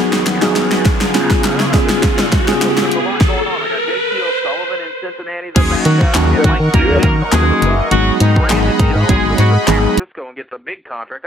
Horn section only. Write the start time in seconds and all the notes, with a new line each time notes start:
5.56 G#3 G#4
5.85 F#3 F#4
6.44 F#3 F#4
6.74 A#3 A#4
7.03 A#3 A#4
7.33 G#3 G#4
7.91 F#3 F#4
8.21 D#3 D#4
8.80 D#3 D#4
9.09 G#3 G#4
9.38 F#3 F#4